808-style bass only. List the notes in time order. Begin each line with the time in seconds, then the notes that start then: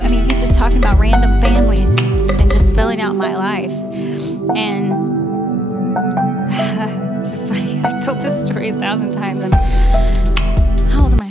Already playing: E1
0.50 E1
0.92 G1
1.86 B2
2.13 G1
2.39 G1
2.60 G1
9.52 E1
10.57 E1
10.99 A1